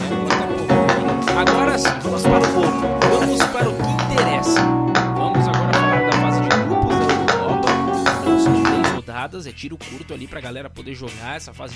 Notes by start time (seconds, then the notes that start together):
Already playing: F#2
0.11 B3 D4 F#4
0.30 F#3 B3 D4 F#4, cajon slap, clap
0.49 G1 B3 D4 F#4
0.68 F#1 C#3 F#3 A#3 C#4 F#4, muted nylon-string guitar stroke, cajon bass
0.88 A#3 C#4 F#4, clap
0.95 F#3 A#3 C#4 F#4
0.99 F#3 A#3 C#4 F#4
1.04 F#3 A#3 C#4 F#4
1.08 C#3 F#3 A#3 C#4 F#4, muted nylon-string guitar stroke, cajon slap
1.27 C#2 A#3 C#4 F#4, cajon slap, clap
1.46 C#3 F#3 A#3 C#4 F#4, clap
1.65 A#3 C#4 F#4
1.85 muted nylon-string guitar stroke, cajon slap, clap
2.05 F#2 A#3 C#4 F#4
2.24 F#1 C#3 F#3 A#3 C#4 F#4, muted nylon-string guitar stroke, cajon bass
2.43 A#3 C#4 F#4, clap
2.54 F#3 A#3 C#4 F#4
2.58 F#3 A#3 C#4 F#4
2.63 C#3 F#3 A#3 C#4 F#4, muted nylon-string guitar stroke, cajon slap
2.81 C#2 A#3 C#4 F#4, cajon slap
3.01 C#3 F#3 A#3 C#4 F#4, cajon bass, clap
3.20 A#3 C#4 F#4
3.41 muted nylon-string guitar stroke, clap
3.59 A#1 A#3 C#4 F#4, cajon bass
3.79 B1 B2 B4, muted nylon-string guitar stroke, cajon bass, cajon slap
3.99 D4, clap
4.09 F#3 B3 D4 F#4
4.13 F#3 B3 D4 F#4
4.18 B2 F#3 B3 D4 E4 F#4, cajon slap, clap
4.32 D4
4.38 cajon bass, cajon slap
4.45 E4
4.56 B1 B2 F#3 B3 D4 F#4, clap
4.87 F#4
4.95 B1 D4, muted nylon-string guitar stroke, cajon slap, clap
5.15 B3 D4 F#4 G4
5.34 B1 B2 F#4, muted nylon-string guitar stroke, cajon bass
5.54 clap
5.60 F#3 B3 D4 F#4
5.64 F#3 B3 D4 F#4
5.69 F#3 B3 D4 F#4
5.73 B2 F#3 B3 D4 F#4 C#5, cajon slap, clap
5.93 B4, cajon bass
6.12 B1 B2 F#3 B3 D4 F#4 A4, clap
6.32 D4 B4
6.39 A4
6.46 B4
6.51 G1 A2, muted nylon-string guitar stroke, cajon slap, clap
6.70 G2 B3 D4 F#4 G4
6.89 F#1 F#2 C#3 F#3 A#3 C#4 F#4, cajon bass, cajon slap
7.09 A#3 C#4 F#4 G4, clap
7.19 F#4
7.28 A#4, muted nylon-string guitar stroke, cajon slap, clap
7.47 A#3 C#4 F#4 G4, cajon bass
7.67 F#1 C#3 F#3 A#3 C#4 F#4, cajon slap, clap
7.87 A#3 C#4 F#4 G4
7.96 F#4
8.07 F#1 C#4, muted nylon-string guitar stroke, cajon slap, clap
8.25 A#3 C#4 E4 F#4
8.45 F#1 F#2 C#3 F#3 A#3 C#4 F#4, cajon bass
8.65 A#3 C#4 D4 F#4, clap
8.75 E4
8.85 F#4, muted nylon-string guitar stroke, cajon slap, clap